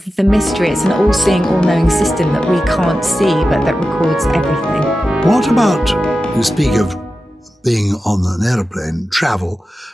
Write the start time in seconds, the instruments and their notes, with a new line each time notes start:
0.27 tuba G#1, trumpet D#4, flugelhorn G4, davul low
0.47 trombone B3, euphonium D#4, trumpet E4, flugelhorn G#4, davul high
0.67 tuba D#2, trumpet D#4, flugelhorn A#4, davul high
0.86 trombone B3, euphonium D#4, trumpet G#4, flugelhorn B4, davul high
0.96 davul high
1.05 tuba G#1, trumpet G#4, flugelhorn C#5, davul low
1.18 trumpet G#4, flugelhorn B4
1.25 trombone B3, euphonium D#4, davul high
1.38 trumpet E4, flugelhorn G#4
1.44 tuba D#2, trumpet D#4, davul high
1.51 flugelhorn A#4
1.63 trombone B3, euphonium D#4, trumpet E4, davul high
1.70 flugelhorn G#4, davul high
1.84 tuba G#1, trumpet D#4, flugelhorn G#4, davul low
2.02 trombone B3, euphonium D#4, trumpet G4, davul high
2.09 flugelhorn A#4
2.23 tuba D#2, trumpet G#4, davul high
2.28 flugelhorn B4
2.43 trombone B3, euphonium D#4, trumpet A#4, flugelhorn C#5, davul high
2.53 davul high
2.63 tuba G#1, trumpet B4, flugelhorn D#5, davul low
2.75 trumpet A#4, flugelhorn C#5, davul high
2.83 trombone B3, euphonium D#4, davul high
2.95 trumpet G#4, flugelhorn B4, davul high
3.01 tuba B1, trumpet G#4, davul high
3.07 flugelhorn C#5
3.15 davul high
3.22 trombone B3, euphonium D#4, trumpet G#4, flugelhorn B4, davul high
3.41 tuba C#2, trumpet E4, flugelhorn G#4, davul low
3.45 trumpet D#4, flugelhorn G4
3.51 trumpet E4, flugelhorn G#4
3.61 trombone C#4, euphonium E4, trumpet G4, flugelhorn A#4, davul high
3.81 tuba G#1, trumpet G#4, flugelhorn B4, davul high
4.00 trombone C#4, euphonium E4, trumpet A#4, davul high
4.04 flugelhorn C#5
4.21 tuba C#2, trumpet G#4, flugelhorn B4, davul low
4.41 trombone C#4, trumpet A#4, flugelhorn C#5, davul high
4.45 euphonium E4
4.61 tuba G#1, trumpet G#4, flugelhorn D#5, davul high
4.82 trombone C#4, euphonium E4, trumpet C#5, flugelhorn E5, davul high
4.94 davul high
5.02 tuba G#1, trumpet D#4, flugelhorn G4, davul low
5.23 trombone B3, euphonium D#4, trumpet E4, flugelhorn G#4, davul high
5.43 tuba D#2, trumpet D#4, flugelhorn A#4, davul high
5.62 trombone B3, euphonium D#4, flugelhorn B4, davul high
5.67 trumpet G#4
5.74 davul high
5.82 tuba G#1, trumpet G#4, davul low
5.88 flugelhorn B4
5.94 davul high
6.03 trombone B3, euphonium D#4, davul high
6.14 davul high
6.24 tuba A#1, davul high
6.35 davul high
6.43 tuba G#1, trombone B3, euphonium D#4, davul high
6.63 tuba G#1, trombone B3, trumpet B3, euphonium D#4, flugelhorn D#5, davul low